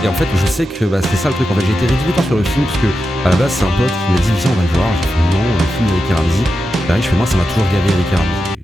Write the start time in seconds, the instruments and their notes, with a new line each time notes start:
Already playing: picked electric bass F2, distorted electric guitar F3 C4 F4, tonewheel organ C4 F4 C5
0.18 picked electric bass C2, distorted electric guitar C3 G3 C4, tonewheel organ D#4 G4 C5, kick, ride
0.46 kick, ride
0.75 ride
1.03 picked electric bass F2, distorted electric guitar F3 C4 F4, tonewheel organ C4 F4 C5, snare, ride
1.31 ride
1.60 ride
1.88 picked electric bass C2, distorted electric guitar C3 G3 C4, tonewheel organ E4 G#4 C#5, kick, ride
2.10 tonewheel organ D#4 G4 C5
2.18 picked electric bass C2, distorted electric guitar C3 G3, snare, ride
2.45 picked electric bass D#2, distorted electric guitar D#3 A#3 D#4, kick, ride
2.74 picked electric bass C2, distorted electric guitar C3 G3 C4, kick, ride
3.04 ride
3.32 snare, ride
3.60 picked electric bass G2, distorted electric guitar G3 D4 G4, tonewheel organ D4 G4 D5, kick, ride
3.88 ride
4.17 picked electric bass F2, distorted electric guitar F3 C4 F4, tonewheel organ C4 F4 C5, kick, ride
4.46 snare, ride
4.61 snare
4.75 picked electric bass C2, distorted electric guitar C3 G3 C4, tonewheel organ D#4 G4 C5, kick, ride
5.03 picked electric bass D#2, distorted electric guitar D#3 A#3 D#4, kick, ride
5.31 picked electric bass C2, distorted electric guitar C3 G3 C4, ride
5.59 snare, ride
5.88 ride
6.17 ride
6.46 picked electric bass A#1, distorted electric guitar A#2 F3 A#3, kick, ride
6.73 picked electric bass C2, distorted electric guitar C3 G3 C4, snare, ride
7.02 tonewheel organ G4 C5 D#5, ride
7.31 picked electric bass C2, distorted electric guitar C3 G3 C4, kick, ride
7.59 ride
7.88 snare, ride
8.17 picked electric bass G2, distorted electric guitar G3 D4 G4, tonewheel organ D4 G4 D5, kick, ride
8.45 ride